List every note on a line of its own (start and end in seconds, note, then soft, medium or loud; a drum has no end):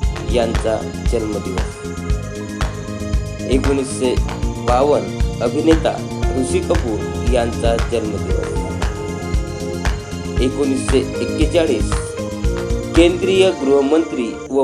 0.00 1.29 D#4 medium
0.00 1.29 F4 medium
0.00 4.13 G#4 medium
0.00 1.29 G#4 medium
0.00 1.29 C5 medium
0.00 2.06 F5 medium
0.00 4.13 C6 medium
0.00 4.13 D#6 medium
0.00 kick loud
0.00 closed hi-hat medium
0.16 clap soft
0.16 closed hi-hat soft
0.29 0.39 F2 medium
0.29 kick medium
0.29 closed hi-hat medium
0.42 0.52 F2 medium
0.42 closed hi-hat medium
0.55 0.76 F1 medium
0.55 kick loud
0.55 clap loud
0.55 closed hi-hat medium
0.67 closed hi-hat medium
0.81 0.91 F2 medium
0.81 closed hi-hat medium
0.94 1.04 F2 medium
0.94 closed hi-hat medium
1.06 1.27 F1 medium
1.06 kick loud
1.06 closed hi-hat loud
1.19 closed hi-hat medium
1.32 1.43 F2 medium
1.32 1.47 D#4 medium
1.32 1.47 F4 medium
1.32 1.47 G#4 medium
1.32 1.47 C5 medium
1.32 closed hi-hat medium
1.45 1.56 F2 medium
1.45 closed hi-hat medium
1.58 1.69 F1 medium
1.58 kick loud
1.58 clap loud
1.58 closed hi-hat medium
1.71 closed hi-hat medium
1.84 1.94 F2 medium
1.84 closed hi-hat medium
1.97 2.07 F2 medium
1.97 closed hi-hat medium
2.10 2.31 G#1 medium
2.10 3.36 C4 medium
2.10 3.36 D#4 medium
2.10 3.36 G#4 medium
2.10 3.36 C5 medium
2.10 4.15 D#5 medium
2.10 kick loud
2.10 closed hi-hat medium
2.23 closed hi-hat medium
2.35 2.46 G#2 medium
2.35 closed hi-hat medium
2.49 2.59 G#2 medium
2.49 closed hi-hat medium
2.61 2.82 G#1 medium
2.61 kick loud
2.61 clap loud
2.61 closed hi-hat loud
2.74 closed hi-hat medium
2.88 2.98 G#2 loud
2.88 closed hi-hat medium
3.00 3.11 G#2 loud
3.00 closed hi-hat medium
3.13 3.34 G#1 loud
3.13 kick loud
3.13 closed hi-hat medium
3.26 closed hi-hat medium
3.39 3.50 G#2 medium
3.39 3.54 C4 medium
3.39 3.54 D#4 medium
3.39 3.54 G#4 medium
3.39 3.54 C5 medium
3.39 closed hi-hat medium
3.52 3.63 G#2 loud
3.52 kick medium
3.52 closed hi-hat medium
3.65 3.76 G#1 loud
3.65 kick loud
3.65 clap loud
3.65 closed hi-hat medium
3.78 closed hi-hat medium
3.90 4.01 G#2 medium
3.90 closed hi-hat medium
4.04 4.14 G#2 medium
4.04 closed hi-hat medium
4.17 4.38 A#1 medium
4.17 5.43 D4 medium
4.17 5.43 F4 medium
4.17 5.43 A#4 medium
4.17 6.22 A#4 medium
4.17 5.43 C5 medium
4.17 6.22 F5 medium
4.17 12.41 C6 medium
4.17 6.22 D6 medium
4.17 kick loud
4.17 closed hi-hat medium
4.29 clap soft
4.29 closed hi-hat medium
4.43 4.53 A#2 medium
4.43 kick medium
4.43 closed hi-hat medium
4.55 4.66 A#2 medium
4.55 closed hi-hat medium
4.69 4.89 A#1 medium
4.69 kick loud
4.69 clap loud
4.69 closed hi-hat medium
4.81 closed hi-hat medium
4.94 5.05 A#2 medium
4.94 closed hi-hat soft
5.07 5.18 A#2 medium
5.07 closed hi-hat medium
5.20 5.41 A#1 medium
5.20 kick loud
5.20 closed hi-hat medium
5.33 closed hi-hat medium
5.46 5.57 A#2 loud
5.46 5.56 D4 medium
5.46 5.56 F4 medium
5.46 5.56 A#4 medium
5.46 5.56 D5 loud
5.46 closed hi-hat medium
5.59 5.70 A#2 medium
5.59 6.21 D4 medium
5.59 6.21 F4 medium
5.59 6.21 A#4 medium
5.59 6.21 C5 medium
5.59 closed hi-hat medium
5.72 5.83 A#1 medium
5.72 kick loud
5.72 clap loud
5.72 closed hi-hat medium
5.86 closed hi-hat soft
5.98 6.08 A#2 loud
5.98 closed hi-hat medium
6.11 6.21 A#2 medium
6.11 closed hi-hat medium
6.22 6.44 F1 loud
6.22 7.50 D#4 medium
6.22 6.71 F4 loud
6.22 7.50 F4 medium
6.22 12.40 G#4 medium
6.22 7.50 G#4 medium
6.22 7.50 C5 medium
6.22 10.34 F5 medium
6.22 8.28 D#6 medium
6.22 kick loud
6.22 closed hi-hat medium
6.37 closed hi-hat medium
6.49 6.60 F2 medium
6.49 closed hi-hat medium
6.62 6.73 F2 medium
6.62 closed hi-hat medium
6.75 6.96 F1 medium
6.75 kick loud
6.75 clap loud
6.75 closed hi-hat medium
6.88 closed hi-hat medium
7.00 7.12 F2 medium
7.00 8.26 G#4 medium
7.00 closed hi-hat soft
7.14 7.25 F2 medium
7.14 closed hi-hat medium
7.27 7.48 F1 loud
7.27 kick loud
7.27 closed hi-hat medium
7.40 closed hi-hat medium
7.53 7.63 F2 medium
7.53 7.67 D#4 medium
7.53 7.67 F4 medium
7.53 7.67 G#4 medium
7.53 7.67 C5 medium
7.53 closed hi-hat medium
7.65 7.76 F2 medium
7.65 kick medium
7.65 closed hi-hat medium
7.79 7.90 F1 loud
7.79 kick loud
7.79 clap loud
7.79 closed hi-hat medium
7.92 closed hi-hat medium
8.04 8.15 F2 medium
8.04 closed hi-hat medium
8.18 8.28 F2 medium
8.18 closed hi-hat medium
8.29 8.52 F1 medium
8.29 9.57 D#4 medium
8.29 9.57 F4 medium
8.29 9.57 G#4 medium
8.29 8.83 A#4 loud
8.29 9.57 C5 medium
8.29 10.35 F6 medium
8.29 kick loud
8.29 closed hi-hat medium
8.43 clap soft
8.43 closed hi-hat medium
8.56 8.67 F2 medium
8.56 kick medium
8.56 closed hi-hat medium
8.70 8.80 F2 medium
8.70 closed hi-hat medium
8.81 9.04 F1 medium
8.81 10.07 G#4 medium
8.81 kick loud
8.81 clap loud
8.81 closed hi-hat medium
8.95 closed hi-hat medium
9.08 9.19 F2 loud
9.08 closed hi-hat medium
9.21 9.32 F2 medium
9.21 closed hi-hat soft
9.34 9.55 F1 medium
9.34 kick loud
9.34 closed hi-hat loud
9.47 closed hi-hat medium
9.60 9.70 F2 medium
9.60 9.74 D#4 medium
9.60 9.74 F4 medium
9.60 9.74 G#4 medium
9.60 9.74 C5 loud
9.60 closed hi-hat medium
9.73 9.83 F2 medium
9.73 closed hi-hat medium
9.86 9.96 F1 medium
9.86 kick loud
9.86 clap loud
9.86 closed hi-hat medium
9.99 closed hi-hat medium
10.11 10.22 F2 medium
10.11 closed hi-hat medium
10.25 10.35 F2 loud
10.25 closed hi-hat medium
10.36 10.58 G#1 loud
10.36 11.64 C4 medium
10.36 11.64 D#4 medium
10.36 11.17 G#4 medium
10.36 11.64 G#4 medium
10.36 11.64 C5 medium
10.36 12.42 D#5 medium
10.36 12.42 D#6 medium
10.36 kick loud
10.36 closed hi-hat loud
10.50 closed hi-hat medium
10.63 10.74 G#2 medium
10.63 closed hi-hat medium
10.77 10.87 G#2 medium
10.77 closed hi-hat medium
10.89 11.10 G#1 medium
10.89 kick loud
10.89 clap loud
10.89 closed hi-hat loud
11.02 closed hi-hat medium
11.14 11.26 G#2 medium
11.14 11.90 A#4 loud
11.14 closed hi-hat medium
11.28 11.39 G#2 loud
11.28 closed hi-hat soft
11.41 11.62 G#1 loud
11.41 kick loud
11.41 closed hi-hat medium
11.54 closed hi-hat medium
11.67 11.77 G#2 medium
11.67 11.81 C4 medium
11.67 11.81 D#4 medium
11.67 11.81 G#4 medium
11.67 11.81 C5 medium
11.67 closed hi-hat medium
11.80 11.90 G#2 loud
11.80 kick medium
11.80 closed hi-hat medium
11.91 12.03 G#1 loud
11.91 12.16 A#4 loud
11.91 kick loud
11.91 clap loud
11.91 closed hi-hat loud
12.06 closed hi-hat medium
12.17 12.29 G#2 medium
12.17 12.45 C5 loud
12.17 closed hi-hat medium
12.31 12.42 G#2 medium
12.31 closed hi-hat medium
12.43 12.65 A#1 loud
12.43 13.48 D4 medium
12.43 13.48 F4 medium
12.43 13.43 A#4 loud
12.43 13.48 A#4 medium
12.43 14.46 A#4 medium
12.43 13.48 C5 medium
12.43 14.46 F5 medium
12.43 14.46 C6 medium
12.43 14.46 D6 medium
12.43 kick loud
12.43 closed hi-hat loud
12.58 clap soft
12.58 closed hi-hat medium
12.70 12.81 A#2 medium
12.70 kick medium
12.70 closed hi-hat medium
12.83 12.94 A#2 medium
12.83 closed hi-hat medium
12.96 13.17 A#1 medium
12.96 kick loud
12.96 clap loud
12.96 closed hi-hat loud
13.09 closed hi-hat medium
13.22 13.33 A#2 loud
13.22 closed hi-hat soft
13.35 13.45 A#2 medium
13.35 closed hi-hat medium